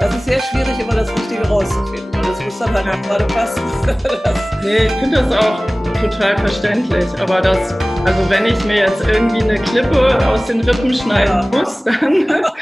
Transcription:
Already playing: F5
0.00 A#1 G4 A#4 F5, kick, closed hi-hat
0.11 snare, clap, closed hi-hat
0.27 G1, closed hi-hat
0.38 G5, open hi-hat
0.54 G1 G4 A#4 F5, kick, closed hi-hat
0.64 G3 D4 F4 A#4 G5, closed hi-hat
0.80 muted slap bass stroke, closed hi-hat
0.91 F1, kick, closed hi-hat
1.07 G3 D4 F4 G4 A#4 F5, closed hi-hat
1.17 snare, clap, closed hi-hat
1.33 G4 A#4 F5, closed hi-hat
1.44 G1, kick, closed hi-hat
1.60 B1 G4 A#4 F5, closed hi-hat
1.70 C2 G3 C4 E4 A#4 C6, kick, closed hi-hat
1.86 closed hi-hat
1.97 closed hi-hat
2.13 C2 G3 C4 E4 A#4 C5 E5, kick, closed hi-hat
2.23 G3 C4 E4 C5 A#5, snare, clap, closed hi-hat
2.40 C3, closed hi-hat
2.50 open hi-hat
2.66 C2 G3 C4 E4 A#4 C5 E5, kick, closed hi-hat
2.77 closed hi-hat
2.93 C3, closed hi-hat
3.03 G3 C4 E4 A#4, closed hi-hat
3.19 C2, kick, closed hi-hat
3.29 G3 C4 E4 A#4, snare, clap, closed hi-hat
3.46 closed hi-hat
3.56 E2 G3 C4 E4 A#4, closed hi-hat
3.72 E1, closed hi-hat
3.83 F1, kick, closed hi-hat
3.99 closed hi-hat
4.09 D5, closed hi-hat
4.25 A1 F4 A4 E5, kick, closed hi-hat
4.35 E5, muted slap bass stroke, snare, clap, closed hi-hat
4.52 G1, closed hi-hat
4.62 open hi-hat
4.78 G1 F4 A4 E5, kick, closed hi-hat
4.89 F3 C4 E4 A4 G5, closed hi-hat
5.05 muted slap bass stroke, closed hi-hat
5.15 F1, kick, closed hi-hat
5.31 F3 C4 E4 F4 G#4 A4 E5, closed hi-hat
5.38 A4 F5, snare, clap, closed hi-hat
5.58 F4 A4 E5, closed hi-hat
5.68 A#1 F3 A#3 D4 A4, kick, closed hi-hat
5.84 A1 A4 A#4 D5, closed hi-hat
5.94 A#1 E5, kick, closed hi-hat
6.11 closed hi-hat
6.21 closed hi-hat
6.37 A#1 F3 A#3 D4 A4 A#4 D5, kick, closed hi-hat
6.47 F3 A#3 D4 C5, muted slap bass stroke, snare, clap, closed hi-hat
6.64 A#2, closed hi-hat
6.74 open hi-hat
6.90 A#1 F3 A#3 D4 A4 A#4 D5, kick, closed hi-hat
7.01 muted slap bass stroke, closed hi-hat
7.17 A#2, closed hi-hat
7.27 F3 A#3 D4 A#4, snare, closed hi-hat
7.43 A#1, kick, closed hi-hat
7.54 F3 A#3 D4 A4, closed hi-hat, high tom
7.70 closed hi-hat, mid tom
7.80 D2 F3 A#3 D4 F4 G5, mid tom, open hi-hat
7.96 F#1, closed hi-hat, floor tom
8.07 G1 D3 G3 A#3 F4 G4 A#4 F5, kick, closed hi-hat, crash
8.23 G3 D4 F4 A#4, closed hi-hat
8.33 E5, closed hi-hat
8.49 A#1, kick, closed hi-hat
8.60 snare, clap, closed hi-hat
8.76 G3 D4 F4 A#4, closed hi-hat
8.87 D5, muted slap bass stroke, open hi-hat
9.03 G1 F4 G4 A#4, kick, closed hi-hat
9.13 G3 D4 F4 G4 A#4 F5, closed hi-hat
9.29 closed hi-hat
9.40 A#1, kick, closed hi-hat
9.56 F4 G4 A#4, closed hi-hat
9.66 G3 D4 F4 A#4, snare, clap, closed hi-hat
9.82 G1 F4 G4 A#4, closed hi-hat
9.93 A#1, kick, closed hi-hat
10.09 B1 G3 D4 F4 G4 A#4 C5, closed hi-hat
10.19 C2 C3 C4 E4 G4 A#4 G5, kick, closed hi-hat
10.36 closed hi-hat
10.46 closed hi-hat
10.62 G3 C4 E4 A#4, muted slap bass stroke, kick, closed hi-hat
10.73 snare, clap, closed hi-hat
10.89 closed hi-hat
10.99 G3 C4 E4 C5, muted slap bass stroke, open hi-hat
11.15 A#1 C4 E4 A#4, kick, closed hi-hat
11.26 C2, closed hi-hat
11.42 closed hi-hat
11.52 G3 C4 E4 A#4 C5, closed hi-hat

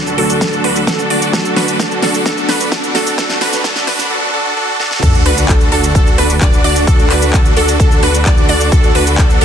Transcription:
Already playing: D2 D3 F#3 A3 D4 F#4 A4, riser
0.07 shaker
0.17 F#3 A3 D4 F#4 A4, open hi-hat
0.30 shaker
0.41 D4 F#4 A4, kick, snare, shaker
0.53 shaker
0.64 D4 F#4 B4, open hi-hat
0.76 shaker
0.87 D4 F#4 A4, kick, snare, shaker
0.99 shaker
1.10 D4 F#4 D5, open hi-hat
1.22 shaker
1.32 F#3 A3 D4 F#4 A4, kick, snare, shaker
1.45 shaker
1.56 D4 F#4 B4, snare, open hi-hat
1.68 shaker
1.79 D4 F#4 A4, kick, snare, shaker
1.91 shaker
2.01 F#3 A3 D4 F#4 A4, snare, open hi-hat
2.14 shaker
2.24 F#3 A3 D4 F#4 A4, kick, snare, shaker
2.38 shaker
2.49 D4 F#4 B4, snare, open hi-hat
2.61 shaker
2.72 D4 F#4 A4, kick, snare, shaker
2.84 shaker
2.94 F#3 A3 D4 F#4 A4, snare, open hi-hat
3.07 shaker
3.17 F#3 A3 D4 F#4 A4, kick, snare, shaker
3.30 snare, shaker
3.41 D4 F#4 B4, snare, open hi-hat
3.53 snare, shaker
3.63 F#3 A3 D4 F#4 A4, kick, snare, shaker
3.76 snare, shaker
3.87 D4 F#4 B4, snare, open hi-hat
3.99 snare, shaker
4.10 D4 F#4 A4
4.33 D4 F#4 A4
4.57 D4 F#4 A4
4.80 D4 F#4 A4, snare
4.91 snare
5.03 D2 D3 D4 F#4 A4, kick, crash, sub drop, shaker
5.14 shaker
5.26 D2 D4 F#4 B4, open hi-hat
5.38 shaker
5.49 D2 D4 F#4 A4, kick, clap, shaker
5.61 shaker
5.72 D2 D4 F#4 A4, open hi-hat
5.84 shaker
5.95 D2 F#4 A4, kick, shaker
6.07 shaker
6.18 D2 D4 F#4 B4, open hi-hat
6.30 shaker
6.41 D4 F#4 D5, kick, clap, shaker
6.53 shaker
6.64 D2 D4 F#4 D5, open hi-hat
6.76 shaker
6.87 D2 D4 F#4 A4, kick, shaker
6.99 shaker
7.10 D2 D4 F#4 B4, clap, open hi-hat
7.22 shaker
7.33 D2 D4 F#4 A4, kick, clap, shaker
7.45 shaker
7.57 D2 D4 F#4 A4, open hi-hat
7.68 shaker
7.80 D2 A4, kick, shaker
7.91 shaker
8.03 D2 D4 F#4 B4, open hi-hat
8.14 shaker
8.26 D2 D4 F#4 D5, kick, clap, shaker
8.38 shaker
8.49 D2 D4 F#4 D5, open hi-hat
8.61 shaker
8.72 D4 F#4 A4, kick, shaker
8.84 shaker
8.95 D2 D4 F#4 B4, open hi-hat
9.07 shaker
9.18 D4 F#4 A4, kick, clap, shaker
9.30 shaker
9.41 D4 F#4 A4, open hi-hat

